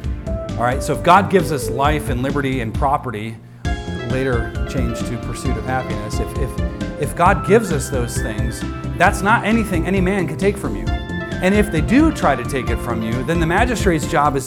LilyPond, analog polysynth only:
\new Staff \with { instrumentName = "Analog polysynth" } { \time 4/4 \key f \lydian \tempo 4 = 133 r1 | r1 | f''16 r8 e''8 r16 f''16 r8 e''16 r16 d''8 r8. | f''16 r8 e''8 r16 f''16 r8. d''16 r16 c''8. r16 |
r1 | r1 | f''16 r8 e''8 r16 f''16 r8 e''16 r16 d''8 r8. | f''16 r8 d''8 r16 e''16 r8. d''16 r16 c''8. r16 | }